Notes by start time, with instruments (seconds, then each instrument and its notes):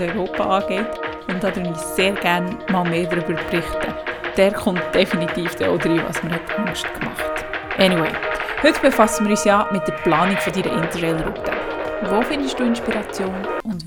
Already playing: synth drone F#3 F4 D#5, ambient pad F#3 D#4 A#4 F5, riser
0.09 snare, closed hi-hat
0.17 tambourine
0.26 brass ensemble D#4 A#4 D#5, closed hi-hat, tambourine
0.35 snare
0.43 closed hi-hat
0.61 open hi-hat, tambourine
0.78 snare, closed hi-hat
0.95 brass ensemble D#4 A#4 D#5, closed hi-hat, tambourine
1.04 snare
1.13 closed hi-hat
1.21 tambourine
1.30 snare, closed hi-hat, tambourine
1.47 snare, closed hi-hat
1.56 tambourine
1.65 brass ensemble D#4 A#4 D#5, closed hi-hat, tambourine
1.82 closed hi-hat
1.99 snare, open hi-hat, tambourine
2.17 snare, closed hi-hat
2.34 brass ensemble D#4 A#4 D#5, closed hi-hat, tambourine
2.51 closed hi-hat
2.60 tambourine
2.69 snare, closed hi-hat, tambourine
2.86 snare, closed hi-hat
2.95 tambourine
3.03 brass ensemble D#4 A#4 D#5, closed hi-hat, tambourine
3.12 snare
3.21 closed hi-hat
3.38 snare, open hi-hat, tambourine
3.55 snare, closed hi-hat
3.73 brass ensemble D#4 A#4 D#5, closed hi-hat, tambourine
3.81 snare
3.90 closed hi-hat
3.99 tambourine
4.07 snare, closed hi-hat, tambourine
4.25 snare, closed hi-hat
4.34 closed hi-hat, tambourine
4.42 closed hi-hat, tambourine
4.59 closed hi-hat
4.77 brass ensemble D#4 A#4 D#5, snare, open hi-hat, tambourine
4.94 synth drone D#4, snare, closed hi-hat
5.11 brass ensemble D#4 A#4 D#5, snare, closed hi-hat, tambourine
5.29 snare, closed hi-hat
5.38 tambourine
5.46 snare, closed hi-hat, tambourine
5.64 snare, closed hi-hat
5.72 tambourine
5.81 brass ensemble D#4 A#4 D#5, snare, closed hi-hat, tambourine
5.98 snare, closed hi-hat
6.16 snare, open hi-hat, tambourine
6.33 snare, closed hi-hat
6.50 brass ensemble D#4 A#4 D#5, snare, closed hi-hat, tambourine
6.68 snare, closed hi-hat
6.76 tambourine
6.85 snare, closed hi-hat, tambourine
7.02 snare, closed hi-hat
7.11 tambourine
7.20 brass ensemble D#4 A#4 D#5, snare, closed hi-hat, tambourine
7.37 snare, closed hi-hat
7.54 snare, open hi-hat, tambourine
7.72 snare, closed hi-hat
7.80 snare
7.89 brass ensemble D#4 A#4 D#5, snare, closed hi-hat, tambourine
7.98 snare
8.06 snare, closed hi-hat
8.15 snare, tambourine
8.23 brass ensemble D#4 A#4 D#5, snare, closed hi-hat, tambourine
8.32 snare
8.41 snare, closed hi-hat
8.50 snare, tambourine
8.58 brass ensemble D#4 A#4 D#5, snare, closed hi-hat, tambourine
8.67 snare
8.76 snare, closed hi-hat
8.84 snare
8.93 brass ensemble D#4 A#4 D#5, snare, open hi-hat, tambourine
9.02 snare
9.10 brass ensemble D#4 A#4 D#5
9.28 brass ensemble D#4 A#4 D#5
9.45 brass ensemble D#4 A#4 D#5
9.62 brass ensemble D#4 A#4 D#5
9.80 brass ensemble D#4 A#4 D#5, reverse cymbal
9.97 brass ensemble D#4 A#4 D#5
10.14 brass ensemble D#4 A#4 D#5, snare
10.26 snare
10.32 brass ensemble D#4 A#4 D#5
10.37 snare
10.49 wobble bass D#1, synth drone D#4 F4 F#4, kick, closed hi-hat, ride, crash, impact
10.58 snare
10.66 wobble bass C#2, brass ensemble D#4 A#4 D#5, kick, cross-stick, closed hi-hat, ride, tambourine
10.84 snare, closed hi-hat, ride
10.92 snare, tambourine
11.01 closed hi-hat, ride, tambourine
11.18 closed hi-hat, ride
11.27 cross-stick, tambourine
11.36 brass ensemble D#4 A#4 D#5, kick, closed hi-hat, ride, tambourine
11.44 cross-stick, snare
11.53 wobble bass F#1, snare, closed hi-hat, ride
11.70 open hi-hat, ride, tambourine
11.79 snare
11.88 kick, closed hi-hat, ride
11.96 snare
12.05 brass ensemble D#4 A#4 D#5, cross-stick, closed hi-hat, ride, tambourine
12.22 snare, closed hi-hat, ride
12.31 snare, tambourine
12.40 wobble bass F#1, closed hi-hat, ride, tambourine
12.57 closed hi-hat, ride
12.66 tambourine
12.74 kick, closed hi-hat, ride, tambourine
12.83 snare
12.92 snare, closed hi-hat, ride
13.00 kick, cross-stick, zap
13.09 cross-stick, open hi-hat, tambourine
13.18 snare
13.27 wobble bass D#1, kick, closed hi-hat, ride
13.35 snare
13.44 wobble bass C#2, brass ensemble D#4 A#4 D#5, kick, cross-stick, closed hi-hat, ride, tambourine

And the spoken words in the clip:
Europa angeht und da würde ich sehr gerne mal mehr darüber berichten. Der kommt definitiv auch rein, was mir hat Angst gemacht Anyway, heute befassen wir uns ja mit der Planung von deiner Interrail-Route. Wo findest du Inspiration und